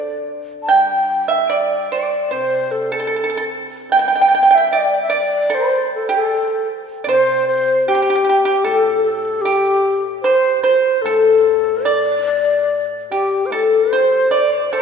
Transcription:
Already playing: D3 D5
0.63 A5
0.68 G3 G5
1.28 E5
1.50 D5
1.92 D5
2.31 C3 C5
2.71 A4
2.92 A4
3.00 A4
3.07 A4
3.16 A4
3.24 A4
3.30 A4
3.37 A4
3.90 G3 G5
3.94 G5
3.99 G5
4.08 G5
4.16 G5
4.21 G5
4.28 G5
4.35 G5
4.43 G5
4.51 E5 G5
4.58 G5
4.72 D5
5.02 E5
5.09 D5
5.50 C5
5.54 C5
5.95 A4
6.09 G4
6.16 A4
6.26 A4
7.04 C3 D5
7.09 C5
7.47 C5
7.88 G4
7.95 G4
8.02 G4
8.10 G4
8.15 G4
8.24 G4
8.29 G4
8.45 G4
8.64 A2 A4
9.04 A4
9.41 G4
10.22 C5
10.63 C5
11.02 A2 A4
11.85 D5
13.11 G4
13.46 A2 C5
13.51 A4
13.91 C5
14.31 D5
14.56 C5
14.72 C5

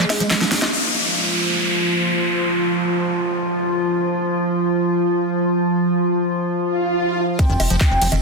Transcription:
Already playing: G#3 A#3
0.10 snare, open hi-hat, ride, high bongo
0.20 F3, closed hi-hat
0.31 F3, snare, clap, closed hi-hat, ride, high bongo
0.41 F3, snare
0.52 F3, snare, open hi-hat, ride
0.62 F4, snare, closed hi-hat, high bongo
0.72 F3 F4, downlifter
6.56 swell
7.39 F3 C4, kick, closed hi-hat, ride, high bongo
7.49 F1 D#3
7.60 F1 G#3, open hi-hat, ride, high bongo
7.70 F1 F3, closed hi-hat
7.81 D#3 C4, kick, clap, closed hi-hat, ride, high bongo
7.91 F1 G#3
8.02 F1 F3, open hi-hat, ride
8.12 F1 D#3, closed hi-hat, high bongo

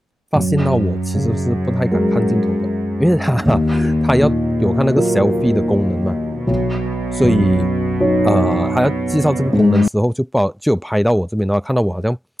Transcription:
0.35 F#2
1.15 C#3
1.91 G#3 F#4 A#4
3.45 D#2
4.21 A#2
4.96 F#3 F4 A#4
6.47 B1 B2
7.24 F#2
8.00 F#3 D#4 C#5
9.53 G#2

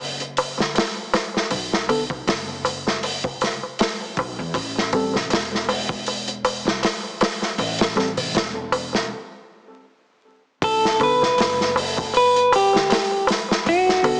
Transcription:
Already playing: F#1
0.00 open hi-hat, darbuka tek
0.20 closed hi-hat, darbuka tek
0.37 open hi-hat, darbuka tek
0.58 D2, snare, darbuka tek
0.75 snare, open hi-hat, darbuka tek
0.96 darbuka tek
1.14 snare, open hi-hat, darbuka tek
1.34 snare, darbuka tek
1.51 B1, open hi-hat, darbuka tek
1.72 snare, darbuka tek
1.89 D3 B3 A4, open hi-hat, darbuka tek
2.10 kick, darbuka tek, darbuka dum
2.27 F#1, snare, open hi-hat, darbuka tek
2.48 darbuka tek
2.65 open hi-hat, darbuka tek
2.87 snare, darbuka tek
3.03 open hi-hat, darbuka tek
3.24 kick, darbuka tek, darbuka dum
3.41 snare, open hi-hat, darbuka tek
3.63 darbuka tek
3.79 snare, open hi-hat, darbuka tek
4.01 darbuka tek
4.17 B1, kick, open hi-hat, darbuka tek
4.39 E2, darbuka tek
4.54 A1, kick, open hi-hat, darbuka tek
4.76 snare, darbuka tek
4.93 G3 C4 A4, kick, open hi-hat, darbuka tek
5.13 snare, darbuka tek, darbuka dum
5.30 E1, snare, open hi-hat, darbuka tek
5.51 snare, darbuka tek
5.69 open hi-hat, darbuka tek
5.89 kick, darbuka tek
6.06 open hi-hat, darbuka tek
6.28 closed hi-hat, darbuka tek
6.45 open hi-hat, darbuka tek
6.65 C2, snare, darbuka tek
6.83 snare, open hi-hat, darbuka tek
7.03 darbuka tek
7.21 snare, open hi-hat, darbuka tek
7.42 snare, darbuka tek
7.58 A1, open hi-hat, darbuka tek
7.79 snare, open hi-hat, darbuka tek
7.96 G3 C4 A4, snare, darbuka tek
8.17 open hi-hat, darbuka tek, darbuka dum
8.34 E1, snare, open hi-hat, darbuka tek
8.56 darbuka tek
8.72 open hi-hat, darbuka tek
8.93 snare, darbuka tek
10.62 B1 A4, kick, open hi-hat, darbuka tek
10.85 snare, darbuka tek
10.99 D3 B3 A4 B4, kick, open hi-hat, darbuka tek
11.22 snare, darbuka tek, darbuka dum
11.38 F#1, snare, open hi-hat, darbuka tek
11.60 snare, darbuka tek
11.76 open hi-hat, darbuka tek
11.97 kick, darbuka tek
12.14 B4, open hi-hat, darbuka tek
12.36 closed hi-hat, darbuka tek
12.52 G4, open hi-hat, darbuka tek
12.73 D2, snare, darbuka tek
12.90 snare, open hi-hat, darbuka tek
13.11 darbuka tek
13.27 snare, open hi-hat, darbuka tek
13.49 snare, darbuka tek
13.66 B1 F#4, open hi-hat, darbuka tek
13.87 snare, darbuka tek
14.03 D3 B3 A4, open hi-hat, darbuka tek

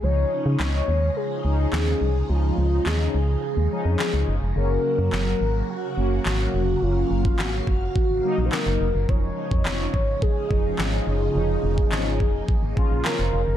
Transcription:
0.03 C#2 C#3 F3 G#3 C#4 D#4 C#5
0.46 C#3
0.60 C#2 C#5, snare, clap
0.88 D#2
1.17 G#4
1.45 C#2 F3 C#4 D#4
1.73 D#2 G#4, snare, clap
2.01 C2
2.29 C#2 F3 C#4 D#4 F4
2.58 C#2
2.86 D#2 G#4, snare, clap
3.15 C#2
3.57 D#2
3.71 F3 C#4 D#4
3.85 F2
3.99 G#4, snare, clap
4.14 C#2
4.28 F#1
4.42 F1
4.56 F#1 F#3 A#3 C#4 F#4 A#4
4.99 F#2
5.13 F#1 A#4, snare, clap
5.41 G#1
5.69 F#4
5.97 F#1 F#3 A#3 C#4
6.26 G#1 F#4, snare, clap
6.54 F1
6.82 F#1 F#3 A#3 C#4 F4 F5
7.11 F#1
7.25 kick
7.39 G#1 F#4, snare, clap
7.67 F#1, kick
7.96 kick
8.10 G#1
8.24 F#3 A#3 D#4
8.38 A#1
8.45 C5
8.52 A#4, snare, clap
8.66 F#1
8.81 F1
8.95 F#1
9.09 F1 C#3 F3 G#3 C#4 D#4 C#5, kick
9.51 F2, kick
9.66 F1 C#5, snare, clap
9.94 G#1, kick
10.22 G#4, kick
10.50 F1 F3 C#4 D#4, kick
10.79 G#1, snare, clap
11.07 F#1
11.35 F1 F3 A#3 C#4 D#4
11.64 F1
11.78 kick
11.92 G#1, snare, clap
12.20 F1, kick
12.48 kick
12.63 G#1
12.77 F3 C#4 F4, kick
12.91 A#1
13.05 A#4, snare, clap
13.19 F1
13.33 F1
13.48 F#1

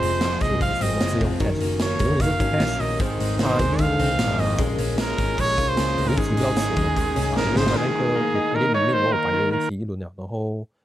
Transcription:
Already playing: F2 C3 F3 G#3 C4 F4 G#4 C5
0.01 F1 G#3, closed hi-hat
0.21 F2 C3 F3 G#3 C4 G#4, snare, closed hi-hat
0.41 C2 F3 G#3 C4 G#4 D#5, kick, closed hi-hat
0.61 F3 G#3 C4 G#4 F5, kick, closed hi-hat
0.81 G#1 F3 G#3 C4 G#4 D#5, closed hi-hat
1.01 F#1 F2 C3 F3 G#3 C4 G#4, snare, closed hi-hat
1.20 F1 F3, kick, open hi-hat
1.40 F#1 D#3 F#3 C#4 D#4 F#4 A#4, kick, closed hi-hat
1.60 F#1 A#3, closed hi-hat
1.80 D#3 F#3 C#4 D#4 A#4 C#5, snare, closed hi-hat
1.99 F1 A#3 C#4 D#4 A#4, kick, closed hi-hat
2.20 F#1 D#3 F#3 C#4 D#4 A#4 F5, kick, closed hi-hat
2.40 G#1 C#4 D#4 F#4 A#4, kick, closed hi-hat
2.59 A#1 F#3 A#3 C#4 D#4 A#4, snare, closed hi-hat
2.80 A#1 D#3 D#5, open hi-hat
2.99 G#1 G#2 D#3 G#3 C4 D#4 G#4 C5, kick, closed hi-hat
3.20 G#1 G#3, closed hi-hat
3.39 G#2 D#3 G#3 C4 D#4 G#4 C5, snare, closed hi-hat
3.59 D#2 G#3 C4 D#4 G#4, kick, snare, closed hi-hat
3.78 D#3 G#3 C4 D#4 G#4 F5, kick, closed hi-hat
3.98 C2 G#3 C4 D#4 G#4, closed hi-hat
4.18 A#1 G#2 D#3 G#3 C4 D#4 G#4, snare, closed hi-hat
4.39 G#1 D#3 D#5, open hi-hat
4.57 A#1 A#2 G#3 C#4 F4 G#4 A#4, kick, closed hi-hat
4.78 A#1 C#4, closed hi-hat
4.97 A#2 G#3 C#4 F4 G#4 A#4, snare, closed hi-hat
5.18 G#1 C#4 F4 G#4, kick, snare, closed hi-hat
5.37 A#1 G#3 C#4 F4 G#4 C#5, kick, closed hi-hat
5.58 C2 C#4 F4 G#4 A#4, kick, closed hi-hat
5.69 C5
5.77 C#2 A#2 G#3 C#4 F4 G#4, snare, closed hi-hat
5.97 C#2 G#3, open hi-hat
6.08 A#4
6.17 G#1 G#2 C#3 D#3 G#3 C#4 D#4 G#4, kick, closed hi-hat
6.37 G#1 G#3, closed hi-hat
6.57 G#2 C#3 D#3 G#3 C#4 D#4 G#4, snare, closed hi-hat
6.75 D#2 G#3 C#4 D#4 G#4, kick, closed hi-hat
6.96 D#3 G#3 C#4 D#4 G#4, kick, closed hi-hat
7.15 C2 G#3 C#4 D#4 G#4, closed hi-hat
7.35 A#1 G#2 C#3 G#3 C#4 D#4 G#4 A#4, snare
7.56 G#1 D#3 C5, snare
7.66 snare
7.75 D#3 G#4
7.95 D#3
8.15 A#3
8.35 D#4
8.55 D#3 A#4
8.74 D#4 C#5
8.93 A#3 C5
9.12 D#3 A#4
9.34 D#3
9.52 D#3 A#4

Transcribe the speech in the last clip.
啊，所以我就说说自用 cash，可是问题是 cash。他又呃，我又提不到钱哦，啊，因为他那个有 credit 里面然后我白天已经提一轮了，然后